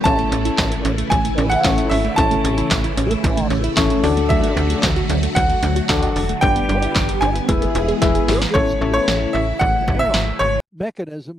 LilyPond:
<<
  \new Staff \with { instrumentName = "Grand piano" } { \time 4/4 \key a \major \tempo 4 = 113 a''4. r8 gis''8. fis''8. e''8 | a''4 r2. | e''2 fis''2 | g''4. gis''2 r8 |
cis''8. cis''8. e''8 fis''8. e''8. cis''8 | }
  \new Staff \with { instrumentName = "Synth keys" } { \time 4/4 \key a \major <cis' e' a' cis''>4~ <cis' e' a' cis''>16 r4. r16 <cis' e' a' cis''>8 r8 | <cis' e' a' cis''>4~ <cis' e' a' cis''>16 r4. r16 <cis' e' a' cis''>8 <d' fis' a' d''>8~ | <d' fis' a' d''>4 r2 <d' fis' a' d''>8 r8 | <d' g' b' d''>4~ <d' g' b' d''>16 r8. <e' gis' b' e''>4 <e' gis' b' e''>8 r8 |
<cis' e' a' cis''>8 <cis' e' a' cis''>4~ <cis' e' a' cis''>16 r2 r16 | }
  \new Staff \with { instrumentName = "Synth arpeggio sound" } { \time 4/4 \key a \major e16 a16 cis'16 e'16 e''16 e'16 cis'16 a16 e16 a16 cis'16 e'16 e''16 e'16 cis'16 a16 | e16 a16 cis'16 e'16 e''16 e'16 cis'16 a16 e16 a16 cis'16 e'16 e''16 e'16 d'16 a16 | fis16 a16 d'16 fis'16 fis''16 fis'16 d'16 a16 fis16 a16 d'16 fis'16 fis''16 fis'16 d'16 a16 | g16 b16 d'16 g'16 g''16 g'16 d'16 b16 gis16 b16 e'16 gis'16 gis''16 gis'16 e'16 b16 |
r1 | }
  \new Staff \with { instrumentName = "String machine" } { \clef bass \time 4/4 \key a \major << { <cis e e'>1~ | <cis e e'>2.~ <cis e e'>8 <d fis fis'>8~ | <d fis fis'>1 | <d g g'>2 <e gis gis'>2 |
<cis e e'>1 | } \\ { a1~ | a1~ | a1 | b1 |
a1 | } >> }
  \new Staff \with { instrumentName = "FM bass" } { \clef bass \time 4/4 \key a \major a,,8 a,,8 a,,8 a,,8 a,,8 a,,8 a,,8 gis,,8 | a,,8 a,,8 a,,8 a,,8 a,,8 a,,8 a,,8 d,8~ | d,8 d,8 d,8 d,8 d,8 d,8 d,8 e,,8 | g,,8 g,,8 g,,8 g,,8 e,,8 e,,8 e,,8 gis,,8 |
a,,8 a,,8 a,,8 a,,8 a,,8 a,,8 gis,,8 gis,,8 | }
  \new DrumStaff \with { instrumentName = "Drums" } \drummode { \time 4/4 <hh bd>16 hh16 hh16 hh16 <hc hh bd sn>16 hh16 hh16 hh16 <hh bd>16 hh16 hh16 hh16 <hc hh bd sn>16 hh16 hho16 hh16 | <hh bd>16 hh16 hh16 hh16 <hc hh bd sn>16 hh16 hh16 hh16 <hh bd>16 hh16 hh16 hh16 <hc hh bd sn>16 hh16 hho16 hh16 | <hh bd>16 hh16 hh16 hh16 <hc hh bd sn>16 hh16 hh16 hh16 <hh bd>16 hh16 hh16 hh16 <hc hh bd sn>16 hh16 hho16 hh16 | <hh bd>16 hh16 hh16 hh16 <hc hh bd sn>16 hh16 hh16 hh16 <hh bd>16 hh16 hh16 hh16 <hh bd sn>16 hh16 <hho sn>16 <hh sn>16 |
bd4 sn4 bd8 bd8 sn4 | }
>>